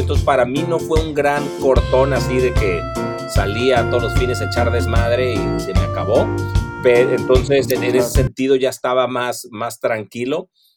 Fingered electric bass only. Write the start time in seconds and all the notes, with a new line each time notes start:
Already playing: F1
1.77 C2
2.39 D2
2.56 A#1
3.36 G1
3.76 G1
3.99 A#1
4.16 G1
4.56 F1
4.96 G1
5.36 A1
5.76 G1
6.17 G1
8.16 C2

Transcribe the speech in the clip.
Entonces, para mí no fue un gran cortón así de que salía todos los fines a echar desmadre y, se me acabó. Pero, entonces, en, ese sentido ya estaba más, más tranquilo.